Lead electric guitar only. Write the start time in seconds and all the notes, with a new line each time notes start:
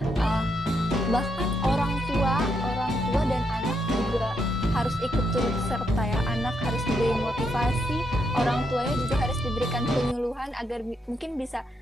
0.20 E5
0.94 C#5
1.68 B4
2.42 A4
3.15 A4
3.66 C#5
4.39 E5
6.16 D5
6.65 B4
7.39 B4
8.38 E5
9.14 D5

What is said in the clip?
uh, bahkan orang tua orang tua dan anak juga harus ikut turut serta ya. Anak harus diberi motivasi orang tuanya juga harus diberikan penyuluhan agar mungkin bisa